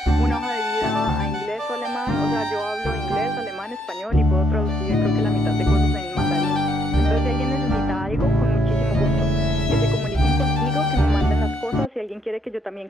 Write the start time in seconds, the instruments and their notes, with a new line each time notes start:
Already playing: bandoneon F#5
0.06 upright bass D2, grand piano D2 D3 A3 C4 F#4, bandoneon C4 D4 F#4, violin A5
0.31 bandoneon G5
0.42 bandoneon F#5
0.81 upright bass A1, grand piano A1 A2 D3 A3 C4 F#4, bandoneon C4 D4 F#4
0.95 bandoneon D5
1.07 grand piano D2 D3 A3 C4 F#4, upright bass D2, bandoneon C4 D4 F#4
1.20 bandoneon G5
1.34 bandoneon F#5
1.57 bandoneon D5, violin A5
1.84 bandoneon G5
2.07 upright bass G1, grand piano G1 G2 D3 G3 A#3 F4, bandoneon A#3 F4 G4, violin A#5
2.59 violin G5
2.84 upright bass D2, grand piano D2 D3 G3 A#3 F4, bandoneon A#3 F4 G4
3.10 grand piano G1 G2 D3 G3 A#3 F4, upright bass G1, bandoneon A#3 F4 G4
3.63 violin A5
3.88 violin A#5
4.11 upright bass D2, grand piano D2 D3 F#3 A3 F#4, bandoneon A3 D4 F#4
4.67 violin D5
4.88 upright bass A1, grand piano A1 A2 D3 F#3 A3 F#4, bandoneon A3 D4 F#4
4.93 violin D#5
5.06 violin D5
5.17 violin F#5
5.65 grand piano D2 D3 F#3 A3 F#4, upright bass D2, bandoneon A3 D4 F#4
6.15 grand piano G1 G2 D3 G3 A#3, upright bass G1, bandoneon A#3 D4 G4, violin G5
6.19 grand piano G4
6.43 violin A5
6.56 violin G5
6.68 violin F#5
6.92 upright bass D2, grand piano D2 D3 G3 A#3 G4, bandoneon A#3 D4 G4, violin G5
7.05 violin D#5
7.17 violin D5
7.68 grand piano G1 G2 D3 G3 A#3 G4, upright bass G1, bandoneon A#3 D4 G4
8.01 grand piano F#1, upright bass F#1
8.06 grand piano G1, upright bass G1
8.12 grand piano G#1, upright bass G#1
8.17 grand piano A1 A2 C#3 E3 A3, upright bass A1, bandoneon A3 C#4 E4
8.21 grand piano E4
8.69 violin C#5
8.93 grand piano E1 E2 C#3 E3 A3, upright bass E1, bandoneon A3 C#4 E4, violin D#5
8.97 grand piano E4
9.06 violin C#5
9.18 violin E5
9.69 grand piano A1 A2 C#3 E3 A3 E4, upright bass A1, bandoneon A3 C#4 E4
10.01 grand piano B1, upright bass B1
10.07 grand piano C2, upright bass C2
10.14 grand piano C#2, upright bass C#2, violin G5
10.18 grand piano D2 D3 G3 A#3, upright bass D2, bandoneon A#3 D4 G4
10.23 grand piano G4
10.42 violin G5
10.56 violin A5
10.69 violin G5
10.95 upright bass D2, grand piano D2 D3 G3 A#3 G4, bandoneon A#3 D4 G4, violin F#5
11.09 violin D5
11.20 grand piano D2 D3 F#3 A3 F#4, upright bass D2, bandoneon A3 D4 F#4, violin F#5
11.72 grand piano A1 A2 D3 F#3 A3 F#4, upright bass A1, bandoneon A3 D4 F#4